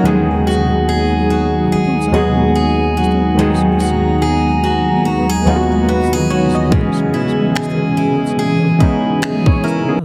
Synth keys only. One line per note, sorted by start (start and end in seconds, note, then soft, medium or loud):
0.00 1.39 D#2 medium
0.00 0.28 A#3 medium
0.00 0.28 F#4 medium
0.04 1.39 F#3 medium
0.04 1.40 G#3 medium
0.04 1.40 B3 medium
0.04 1.41 D#4 medium
0.04 1.41 G#4 medium
2.12 3.15 D#2 medium
2.12 3.16 F#3 medium
2.12 3.16 G#3 medium
2.12 3.17 B3 medium
2.12 3.17 D#4 medium
2.16 3.17 G#4 medium
3.37 4.72 D#2 medium
3.37 4.73 F#3 medium
3.37 4.73 G#3 medium
3.37 4.74 B3 medium
3.37 4.74 D#4 medium
3.41 4.74 G#4 medium
5.45 6.49 D#2 medium
5.45 6.49 F#3 medium
5.45 6.50 G#3 medium
5.45 6.50 B3 medium
5.45 5.88 D#4 medium
5.50 5.56 F4 medium
5.56 5.93 F#4 medium
5.89 6.29 D#4 medium
5.89 6.28 B4 medium
6.30 6.53 C#5 medium
6.55 6.94 F#4 medium
6.55 6.94 D#5 medium
6.70 8.05 E3 medium
6.70 8.06 G#3 medium
6.70 8.07 B3 medium
6.70 8.07 C#4 medium
6.74 8.08 G#4 medium
8.78 9.82 E3 medium
8.78 9.83 G#3 medium
8.78 9.22 B3 medium
8.78 9.23 C#4 medium
8.83 9.23 D#4 medium
9.47 9.63 E4 soft
9.47 9.63 C#5 medium
9.64 9.87 C#4 medium
9.64 9.87 A#4 medium
9.88 9.99 B3 medium
9.88 9.99 G#4 medium